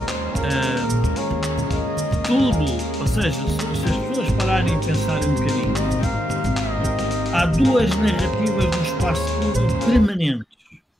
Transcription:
Already playing: D#2 D#3 G#3 A#3 C#4 F4 G#4 A#4
0.08 C5, clap, open hi-hat, cabasa
0.32 D#2 C#4 F4, kick, mid tom, cabasa
0.36 G#4 A#4
0.50 open hi-hat, cabasa
0.62 open hi-hat, cabasa
0.77 open hi-hat
0.89 A#1, cabasa
1.03 D#2, mid tom, cabasa
1.14 C#4 F4 G#4 A#4 C#5, open hi-hat, cabasa
1.30 D#2, high conga
1.43 clap, cabasa
1.58 low conga, cabasa
1.67 D#2 C#4 F4, kick, mid tom, open hi-hat
1.71 G#4 A#4 D#5, cabasa
1.97 high conga, cabasa
2.11 D#2, kick, open hi-hat, low conga, cabasa
2.25 clap, open hi-hat, cabasa
2.40 mid tom, open hi-hat
2.48 D#2 C#4 F4, kick
2.52 G#4 A#4, cabasa
2.67 open hi-hat, cabasa
2.79 open hi-hat, cabasa
2.94 open hi-hat
3.06 A#1, kick, mid tom, cabasa
3.20 D#2, cabasa
3.33 open hi-hat, cabasa
3.47 D#2, high conga
3.60 A#4, clap, cabasa
3.74 mid tom, cabasa
3.83 G#1 C4 D#4 C5, kick, open hi-hat
3.87 D#3 C4 G4 A#4, cabasa
4.14 cabasa
4.28 G#1, kick, mid tom, open hi-hat, low conga, cabasa
4.40 clap, open hi-hat, cabasa
4.65 G#1 C4 D#4 C#5, kick, cabasa
4.69 G4 A#4
4.82 open hi-hat, cabasa
4.94 C5, mid tom, open hi-hat, cabasa
5.09 open hi-hat
5.21 D#2, cabasa
5.36 G#1, cabasa
5.47 C4 D#4 G4 A#4, open hi-hat, cabasa
5.63 G#1, mid tom, high conga
5.76 D#5, clap, cabasa
5.91 low conga, cabasa
5.99 C4 D#4
6.03 G#1 G4 A#4 F5, kick, open hi-hat, cabasa
6.29 mid tom, high conga, cabasa
6.44 G#1, kick, open hi-hat, low conga, cabasa
6.56 D#5, clap, open hi-hat, cabasa
6.80 C4 D#4, kick
6.84 G#1 G4 A#4, cabasa
6.99 mid tom, open hi-hat, cabasa
7.11 open hi-hat, cabasa
7.26 open hi-hat
7.38 D#2, kick, cabasa
7.52 G#1, cabasa
7.63 C#4 F4 G#4 A#4, mid tom, open hi-hat, cabasa
7.79 D#2, high conga
7.91 D#3 A#3 C#4 G#4 A#4, clap, cabasa
8.07 cabasa
8.15 D#2 C#4 F4, kick, open hi-hat
8.20 G#4 A#4 C5, cabasa
8.33 mid tom
8.46 cabasa
8.59 D#2, kick, open hi-hat, low conga, cabasa
8.73 clap, open hi-hat, cabasa
8.97 D#2 C#4 F4, kick, mid tom, cabasa
9.01 G#4 A#4 C#5
9.15 open hi-hat, cabasa
9.27 open hi-hat, cabasa
9.42 open hi-hat
9.54 A#1 C5, cabasa
9.69 D#2, mid tom, cabasa
9.79 C#4 F4 G#4 A#4, open hi-hat, cabasa
9.95 D#2, high conga

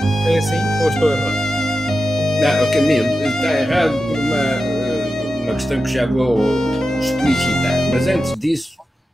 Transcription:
0.01 G#1 G#2 G#5
0.33 D#3
0.47 G5
0.64 G#3
0.95 C4 F5
1.26 D#4
1.57 C4
1.87 G#2 D#5
2.19 D#3
2.49 G#3
2.79 C4
3.09 D#4
3.25 F5
3.39 C4
3.48 D#5
3.69 A#1 C#5
3.99 A#2
4.14 F5
4.30 G3
4.60 C#4 D#5
4.90 D#4
5.19 C#4
5.48 C2
5.77 C3
6.06 G#3
6.36 C4 A#4
6.66 D#4
6.81 C5
6.95 C4
7.19 G5
7.24 F1 F2 F5
7.54 C3
7.69 D#5
7.85 G#3
7.93 C5
8.15 C4 C#5

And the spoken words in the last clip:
É assim ou estou errado? Não, Camilo, está errado por uma, eh, uma questão que já vou explicitar. Mas antes disso,